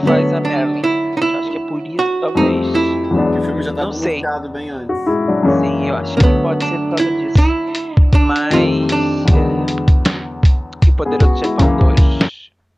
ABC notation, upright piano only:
X:1
M:4/4
L:1/16
Q:"Swing 16ths" 1/4=78
K:Dlyd
V:1 name="Upright piano"
z16 | z8 z F [G,E] [F,D]2 z3 | z16 | z8 z [B,G] F [G,E]2 z3 |]
V:2 name="Upright piano" clef=bass
[D,F,A,c]12 [=F,,=F,=G,A,=C]4 | [E,,F,G,B,D]12 [F,,E,G,^A,C]4 | [D,F,A,c]12 [=F,,_E,=G,A,=C]4 | [E,,D,F,G,B,]12 [F,,C,E,G,^A,]4 |]